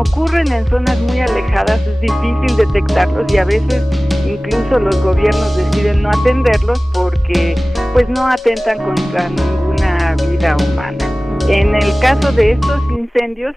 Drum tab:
HH |xxx-x-x-x-x-x-x-|xxx-x-x-x-o-x-x-|xxx-x-x-xxx-x-x-|xxx-x-x-x-o-x-x-|
SD |----oo--o-----o-|---oo-------o-o-|----oo------ooo-|---oo-------o-o-|
BD |o--o---o-----o--|o--------o---o--|o--o---o--------|o--------o---o--|